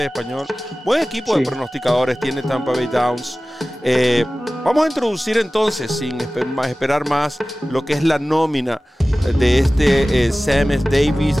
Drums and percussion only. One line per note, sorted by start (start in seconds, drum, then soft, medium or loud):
0.15 cross-stick soft
0.15 closed hi-hat medium
0.50 cross-stick medium
0.58 closed hi-hat medium
1.02 cross-stick soft
1.02 closed hi-hat medium
1.14 closed hi-hat soft
1.45 closed hi-hat medium
1.88 closed hi-hat medium
2.22 cross-stick medium
2.31 closed hi-hat medium
2.74 cross-stick soft
2.74 closed hi-hat medium
2.96 cross-stick medium
3.18 closed hi-hat medium
3.61 cross-stick soft
3.61 closed hi-hat medium
3.95 cross-stick medium
4.04 closed hi-hat medium
4.47 cross-stick medium
4.47 closed hi-hat medium
4.90 closed hi-hat medium
5.33 closed hi-hat medium
5.68 cross-stick medium
5.76 closed hi-hat medium
6.20 cross-stick medium
6.20 closed hi-hat medium
6.41 cross-stick medium
6.63 closed hi-hat medium
7.06 cross-stick medium
7.06 closed hi-hat medium
7.40 cross-stick medium
7.49 closed hi-hat medium
7.92 cross-stick soft
7.92 closed hi-hat medium
8.05 closed hi-hat soft
9.00 kick loud
9.00 crash loud
9.00 high bongo medium
9.13 cross-stick medium
9.22 closed hi-hat medium
9.22 high bongo medium
9.35 low conga medium
9.56 high bongo medium
9.56 high conga loud
9.56 low conga medium
9.65 kick loud
9.65 cross-stick medium
9.65 closed hi-hat medium
9.77 high bongo medium
9.77 low conga loud
9.87 cross-stick medium
9.87 snare loud
10.08 closed hi-hat medium
10.08 high bongo medium
10.08 high conga medium
10.30 high bongo medium
10.51 cross-stick medium
10.51 closed hi-hat medium
10.63 high bongo medium
10.63 high conga medium
10.86 cross-stick medium
10.86 high bongo medium
10.95 closed hi-hat medium
11.07 low conga loud
11.16 high bongo medium
11.29 high conga medium
11.29 low conga medium